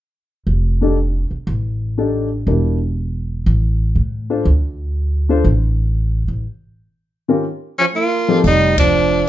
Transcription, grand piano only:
0, 0, Header, 1, 2, 480
1, 0, Start_track
1, 0, Tempo, 497925
1, 455, Time_signature, 4, 2, 24, 8
1, 8954, End_track
2, 0, Start_track
2, 0, Title_t, "Grand piano"
2, 0, Program_c, 0, 0
2, 783, Note_on_c, 0, 62, 48
2, 792, Note_on_c, 0, 63, 46
2, 792, Note_on_c, 0, 67, 47
2, 797, Note_on_c, 0, 69, 53
2, 921, Note_off_c, 0, 62, 0
2, 925, Note_off_c, 0, 63, 0
2, 925, Note_off_c, 0, 67, 0
2, 928, Note_off_c, 0, 69, 0
2, 1906, Note_on_c, 0, 62, 50
2, 1912, Note_on_c, 0, 63, 44
2, 1912, Note_on_c, 0, 67, 44
2, 1914, Note_on_c, 0, 69, 53
2, 2193, Note_off_c, 0, 62, 0
2, 2196, Note_off_c, 0, 63, 0
2, 2196, Note_off_c, 0, 67, 0
2, 2197, Note_off_c, 0, 69, 0
2, 2383, Note_on_c, 0, 62, 38
2, 2387, Note_on_c, 0, 64, 38
2, 2390, Note_on_c, 0, 67, 34
2, 2391, Note_on_c, 0, 70, 43
2, 2672, Note_off_c, 0, 62, 0
2, 2674, Note_off_c, 0, 64, 0
2, 2675, Note_off_c, 0, 67, 0
2, 2675, Note_off_c, 0, 70, 0
2, 4145, Note_on_c, 0, 62, 51
2, 4146, Note_on_c, 0, 65, 50
2, 4148, Note_on_c, 0, 69, 49
2, 4155, Note_on_c, 0, 72, 58
2, 4283, Note_off_c, 0, 62, 0
2, 4283, Note_off_c, 0, 65, 0
2, 4284, Note_off_c, 0, 69, 0
2, 4287, Note_off_c, 0, 72, 0
2, 5101, Note_on_c, 0, 62, 57
2, 5105, Note_on_c, 0, 65, 54
2, 5112, Note_on_c, 0, 69, 53
2, 5114, Note_on_c, 0, 72, 69
2, 5241, Note_off_c, 0, 62, 0
2, 5243, Note_off_c, 0, 65, 0
2, 5246, Note_off_c, 0, 69, 0
2, 5247, Note_off_c, 0, 72, 0
2, 7022, Note_on_c, 0, 51, 56
2, 7024, Note_on_c, 0, 61, 48
2, 7027, Note_on_c, 0, 65, 50
2, 7031, Note_on_c, 0, 67, 48
2, 7031, Note_on_c, 0, 70, 57
2, 7161, Note_off_c, 0, 51, 0
2, 7163, Note_off_c, 0, 61, 0
2, 7164, Note_off_c, 0, 65, 0
2, 7166, Note_off_c, 0, 67, 0
2, 7166, Note_off_c, 0, 70, 0
2, 7986, Note_on_c, 0, 53, 58
2, 7987, Note_on_c, 0, 60, 51
2, 7989, Note_on_c, 0, 63, 52
2, 7992, Note_on_c, 0, 67, 55
2, 7994, Note_on_c, 0, 69, 68
2, 8123, Note_off_c, 0, 53, 0
2, 8124, Note_off_c, 0, 60, 0
2, 8125, Note_off_c, 0, 63, 0
2, 8127, Note_off_c, 0, 67, 0
2, 8127, Note_off_c, 0, 69, 0
2, 8954, End_track
0, 0, End_of_file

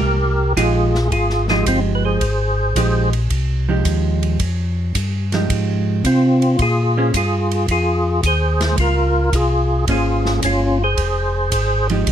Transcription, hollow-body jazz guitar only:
0, 0, Header, 1, 2, 480
1, 0, Start_track
1, 0, Key_signature, -4, "minor"
1, 0, Tempo, 547445
1, 17, Time_signature, 4, 2, 24, 8
1, 10619, End_track
2, 0, Start_track
2, 0, Title_t, "Hollow-body jazz guitar"
2, 0, Program_c, 0, 26
2, 499, Note_on_c, 0, 53, 60
2, 503, Note_on_c, 0, 56, 63
2, 503, Note_on_c, 0, 63, 61
2, 507, Note_on_c, 0, 67, 63
2, 793, Note_off_c, 0, 53, 0
2, 795, Note_off_c, 0, 56, 0
2, 796, Note_off_c, 0, 63, 0
2, 797, Note_off_c, 0, 67, 0
2, 1316, Note_on_c, 0, 53, 59
2, 1319, Note_on_c, 0, 56, 63
2, 1322, Note_on_c, 0, 63, 66
2, 1328, Note_on_c, 0, 67, 67
2, 1912, Note_off_c, 0, 53, 0
2, 1913, Note_off_c, 0, 56, 0
2, 1915, Note_off_c, 0, 63, 0
2, 1917, Note_off_c, 0, 67, 0
2, 2423, Note_on_c, 0, 53, 54
2, 2426, Note_on_c, 0, 56, 58
2, 2430, Note_on_c, 0, 63, 50
2, 2434, Note_on_c, 0, 67, 62
2, 2716, Note_off_c, 0, 53, 0
2, 2717, Note_off_c, 0, 56, 0
2, 2719, Note_off_c, 0, 63, 0
2, 2721, Note_off_c, 0, 67, 0
2, 3232, Note_on_c, 0, 53, 65
2, 3237, Note_on_c, 0, 56, 63
2, 3237, Note_on_c, 0, 63, 60
2, 3244, Note_on_c, 0, 67, 70
2, 3830, Note_off_c, 0, 53, 0
2, 3833, Note_off_c, 0, 56, 0
2, 3833, Note_off_c, 0, 63, 0
2, 3836, Note_off_c, 0, 67, 0
2, 4680, Note_on_c, 0, 53, 57
2, 4685, Note_on_c, 0, 63, 60
2, 4686, Note_on_c, 0, 56, 54
2, 4690, Note_on_c, 0, 67, 62
2, 5275, Note_off_c, 0, 53, 0
2, 5277, Note_off_c, 0, 63, 0
2, 5278, Note_off_c, 0, 56, 0
2, 5280, Note_off_c, 0, 67, 0
2, 6114, Note_on_c, 0, 58, 51
2, 6120, Note_on_c, 0, 61, 58
2, 6124, Note_on_c, 0, 68, 58
2, 6125, Note_on_c, 0, 72, 60
2, 6247, Note_off_c, 0, 58, 0
2, 6250, Note_off_c, 0, 61, 0
2, 6252, Note_off_c, 0, 68, 0
2, 6253, Note_off_c, 0, 72, 0
2, 8669, Note_on_c, 0, 58, 47
2, 8673, Note_on_c, 0, 61, 49
2, 8676, Note_on_c, 0, 68, 51
2, 8678, Note_on_c, 0, 72, 51
2, 9408, Note_off_c, 0, 58, 0
2, 9409, Note_off_c, 0, 61, 0
2, 9411, Note_off_c, 0, 68, 0
2, 9412, Note_off_c, 0, 72, 0
2, 10436, Note_on_c, 0, 53, 62
2, 10442, Note_on_c, 0, 56, 64
2, 10447, Note_on_c, 0, 63, 64
2, 10449, Note_on_c, 0, 67, 63
2, 10619, Note_off_c, 0, 53, 0
2, 10619, Note_off_c, 0, 56, 0
2, 10619, Note_off_c, 0, 63, 0
2, 10619, Note_off_c, 0, 67, 0
2, 10619, End_track
0, 0, End_of_file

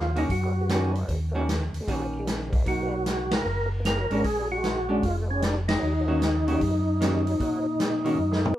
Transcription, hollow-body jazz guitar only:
0, 0, Header, 1, 2, 480
1, 0, Start_track
1, 0, Key_signature, -6, "minor"
1, 0, Tempo, 394737
1, 1317, Time_signature, 4, 2, 24, 8
1, 10388, End_track
2, 0, Start_track
2, 0, Title_t, "Hollow-body jazz guitar"
2, 0, Program_c, 0, 26
2, 191, Note_on_c, 0, 51, 70
2, 195, Note_on_c, 0, 58, 69
2, 203, Note_on_c, 0, 61, 74
2, 207, Note_on_c, 0, 66, 71
2, 340, Note_off_c, 0, 51, 0
2, 342, Note_off_c, 0, 58, 0
2, 346, Note_off_c, 0, 61, 0
2, 349, Note_off_c, 0, 66, 0
2, 848, Note_on_c, 0, 51, 57
2, 851, Note_on_c, 0, 58, 62
2, 857, Note_on_c, 0, 61, 65
2, 863, Note_on_c, 0, 66, 70
2, 1124, Note_off_c, 0, 51, 0
2, 1126, Note_off_c, 0, 58, 0
2, 1128, Note_off_c, 0, 61, 0
2, 1132, Note_off_c, 0, 66, 0
2, 1636, Note_on_c, 0, 51, 65
2, 1644, Note_on_c, 0, 61, 73
2, 1645, Note_on_c, 0, 58, 65
2, 1651, Note_on_c, 0, 66, 75
2, 1783, Note_off_c, 0, 51, 0
2, 1787, Note_off_c, 0, 58, 0
2, 1787, Note_off_c, 0, 61, 0
2, 1790, Note_off_c, 0, 66, 0
2, 2279, Note_on_c, 0, 51, 51
2, 2286, Note_on_c, 0, 58, 54
2, 2290, Note_on_c, 0, 66, 59
2, 2292, Note_on_c, 0, 61, 56
2, 3009, Note_off_c, 0, 51, 0
2, 3012, Note_off_c, 0, 58, 0
2, 3014, Note_off_c, 0, 66, 0
2, 3015, Note_off_c, 0, 61, 0
2, 3230, Note_on_c, 0, 54, 45
2, 3239, Note_on_c, 0, 58, 43
2, 3248, Note_on_c, 0, 63, 45
2, 3964, Note_off_c, 0, 54, 0
2, 3969, Note_off_c, 0, 58, 0
2, 3973, Note_off_c, 0, 63, 0
2, 4993, Note_on_c, 0, 56, 56
2, 5005, Note_on_c, 0, 61, 61
2, 5005, Note_on_c, 0, 62, 55
2, 5142, Note_off_c, 0, 56, 0
2, 5148, Note_off_c, 0, 61, 0
2, 5148, Note_off_c, 0, 62, 0
2, 5943, Note_on_c, 0, 56, 59
2, 5950, Note_on_c, 0, 61, 59
2, 5956, Note_on_c, 0, 62, 60
2, 6097, Note_off_c, 0, 56, 0
2, 6101, Note_off_c, 0, 61, 0
2, 6104, Note_off_c, 0, 62, 0
2, 7389, Note_on_c, 0, 51, 62
2, 7395, Note_on_c, 0, 58, 63
2, 7395, Note_on_c, 0, 61, 66
2, 7396, Note_on_c, 0, 66, 72
2, 7540, Note_off_c, 0, 51, 0
2, 7542, Note_off_c, 0, 58, 0
2, 7543, Note_off_c, 0, 61, 0
2, 7543, Note_off_c, 0, 66, 0
2, 7869, Note_on_c, 0, 51, 71
2, 7876, Note_on_c, 0, 58, 64
2, 7882, Note_on_c, 0, 61, 73
2, 7883, Note_on_c, 0, 66, 71
2, 8020, Note_off_c, 0, 51, 0
2, 8023, Note_off_c, 0, 58, 0
2, 8026, Note_off_c, 0, 61, 0
2, 8026, Note_off_c, 0, 66, 0
2, 8517, Note_on_c, 0, 51, 54
2, 8522, Note_on_c, 0, 58, 60
2, 8523, Note_on_c, 0, 61, 58
2, 8531, Note_on_c, 0, 66, 58
2, 8798, Note_off_c, 0, 51, 0
2, 8801, Note_off_c, 0, 58, 0
2, 8801, Note_off_c, 0, 61, 0
2, 8805, Note_off_c, 0, 66, 0
2, 9782, Note_on_c, 0, 51, 70
2, 9787, Note_on_c, 0, 58, 71
2, 9795, Note_on_c, 0, 61, 69
2, 9798, Note_on_c, 0, 66, 77
2, 9935, Note_off_c, 0, 51, 0
2, 9937, Note_off_c, 0, 58, 0
2, 9941, Note_off_c, 0, 61, 0
2, 9943, Note_off_c, 0, 66, 0
2, 10388, End_track
0, 0, End_of_file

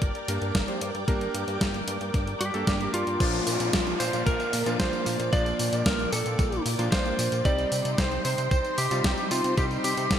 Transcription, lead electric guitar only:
0, 0, Header, 1, 2, 480
1, 0, Start_track
1, 0, Key_signature, -2, "major"
1, 0, Tempo, 530973
1, 976, Time_signature, 4, 2, 24, 8
1, 9206, End_track
2, 0, Start_track
2, 0, Title_t, "Lead electric guitar"
2, 0, Program_c, 0, 29
2, 2175, Note_on_c, 0, 67, 89
2, 2622, Note_off_c, 0, 67, 0
2, 2655, Note_on_c, 0, 65, 91
2, 3615, Note_on_c, 0, 72, 97
2, 3644, Note_off_c, 0, 65, 0
2, 3851, Note_off_c, 0, 72, 0
2, 3854, Note_on_c, 0, 70, 107
2, 4302, Note_off_c, 0, 70, 0
2, 4335, Note_on_c, 0, 72, 108
2, 4816, Note_on_c, 0, 74, 121
2, 4830, Note_off_c, 0, 72, 0
2, 5297, Note_on_c, 0, 70, 108
2, 5311, Note_off_c, 0, 74, 0
2, 5534, Note_off_c, 0, 70, 0
2, 5537, Note_on_c, 0, 69, 92
2, 5983, Note_off_c, 0, 69, 0
2, 6257, Note_on_c, 0, 72, 97
2, 6737, Note_on_c, 0, 74, 108
2, 6751, Note_off_c, 0, 72, 0
2, 7219, Note_on_c, 0, 72, 100
2, 7231, Note_off_c, 0, 74, 0
2, 7440, Note_off_c, 0, 72, 0
2, 7457, Note_on_c, 0, 72, 91
2, 7686, Note_off_c, 0, 72, 0
2, 7696, Note_on_c, 0, 72, 106
2, 7938, Note_on_c, 0, 67, 95
2, 7943, Note_off_c, 0, 72, 0
2, 8414, Note_off_c, 0, 67, 0
2, 8418, Note_on_c, 0, 65, 85
2, 8640, Note_off_c, 0, 65, 0
2, 8657, Note_on_c, 0, 67, 105
2, 8721, Note_off_c, 0, 67, 0
2, 8897, Note_on_c, 0, 67, 96
2, 9206, Note_off_c, 0, 67, 0
2, 9206, End_track
0, 0, End_of_file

